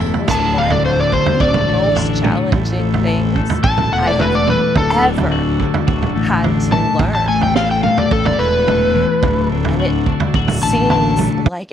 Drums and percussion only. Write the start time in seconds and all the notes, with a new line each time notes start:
0.00 mid tom, tambourine
0.14 floor tom, tambourine
0.28 kick, floor tom, crash
0.70 floor tom
1.12 kick
1.26 floor tom
1.40 kick
1.54 floor tom, mid tom
1.96 floor tom
2.24 mid tom
2.52 kick, floor tom
2.94 floor tom
3.36 kick
3.50 floor tom
3.64 kick
3.77 floor tom, mid tom
4.20 floor tom
4.47 mid tom
4.75 kick, floor tom
5.18 floor tom
5.60 kick
5.74 floor tom
5.88 kick
6.02 floor tom, mid tom
6.44 floor tom
6.72 mid tom
6.99 kick, floor tom
7.41 floor tom
7.55 snare
7.83 mid tom
7.97 floor tom
8.11 kick
8.26 floor tom, mid tom
8.68 floor tom, mid tom
9.23 kick, floor tom
9.65 floor tom
10.06 kick
10.20 floor tom
10.34 kick
10.48 floor tom, mid tom
10.90 floor tom
11.19 mid tom
11.46 kick, floor tom